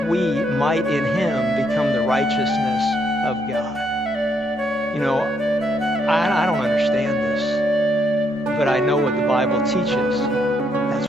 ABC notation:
X:1
M:3/4
L:1/16
Q:1/4=146
K:D
V:1 name="Recorder"
B3 c B3 c c3 d | e4 d4 f4 | g4 f3- f/2 z2 z/2 d2 | f3 e d4 c4 |
B2 c2 d2 e2 f3/2 e/2 d2 | f3 e d4 c4 | d8 z2 D2 | F3 E D4 C4 |
B3 C B3 C C3 D |]
V:2 name="Lute"
z12 | z12 | z12 | z12 |
z12 | z12 | z8 z2 D2 | F3 E D4 C2 C2 |
B,3 C B,4 C4 |]
V:3 name="Viola da gamba" clef=bass
D,,12- | D,,12- | D,,12 | D,,12- |
D,,12- | D,,12- | D,,12 | D,,12- |
D,,12 |]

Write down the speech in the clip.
we might in him become the righteousness of God. You know, I, I don't understand this, but I know what the Bible teaches. That's